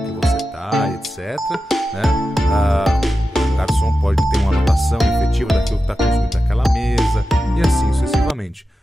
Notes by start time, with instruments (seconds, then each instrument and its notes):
Already playing: synth stab C#3 A3 C#4 E4 A4
0.22 synth stab C#3 A3 C#4 E4 A4, synth bell F5, kick
0.39 closed hi-hat
0.72 synth stab C#3 A3 C#4 E4 A4, synth bell G5
1.05 closed hi-hat
1.38 synth bell A5
1.54 cross-stick
1.71 synth bell G5, snare, closed hi-hat
2.04 synth stab C#3 A3 C#4 E4 A4, synth bell A5, kick
2.36 sub bass D2, synth stab C4 D4 F4 A4, synth bell A5, kick, closed hi-hat
2.86 sub bass A1, synth stab C4 D4 F4 A4, synth bell G5, kick
3.03 snare, closed hi-hat
3.35 sub bass C2, synth stab C4 D4 F4 A4, synth bell A5, snare
3.68 sub bass D2, synth bell A5, kick, closed hi-hat
4.18 sub bass C2, synth bell A5, kick
4.34 snare, closed hi-hat
4.51 synth stab C4 D4 F4 A4
4.67 sub bass D2, synth bell G5, kick
5.00 sub bass A#1, synth stab A#3 D4 F4 A#4, synth bell F5, kick, closed hi-hat
5.50 sub bass F1, synth stab A#3 D4 F4 A#4, synth bell E5, kick
5.67 closed hi-hat
5.99 sub bass A1, synth stab A#3 D4 F4 A#4, synth bell F5
6.32 sub bass A#1, closed hi-hat
6.65 synth bell G5, kick
6.82 sub bass A1
6.98 synth bell A5, snare, closed hi-hat
7.31 sub bass A#1, synth stab A#3 D4 F4 A#4, synth bell A#5, kick
7.64 sub bass C2, synth stab C4 D4 E4 G4, synth bell A5, kick, closed hi-hat, swell
8.13 sub bass G1, synth stab C4 D4 E4 G4, synth bell G5, kick